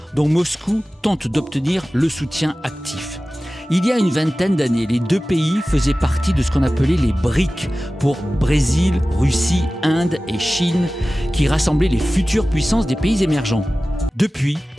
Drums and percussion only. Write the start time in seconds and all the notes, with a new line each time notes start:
0.68 cabasa
1.34 cabasa
2.00 cabasa
2.67 cabasa
3.34 cabasa
4.00 cabasa
4.66 cabasa
5.34 cabasa
5.67 kick
6.01 cabasa
6.34 kick
6.68 cabasa
7.01 kick
7.34 cabasa
7.67 kick
8.00 cabasa
8.34 kick
8.68 cabasa
9.01 kick
9.34 cabasa
10.01 cabasa
10.68 cabasa
11.01 kick
11.34 cabasa
11.67 kick
12.00 cabasa
12.34 kick
12.67 cabasa
13.01 kick
13.33 cabasa
13.67 kick
14.00 cabasa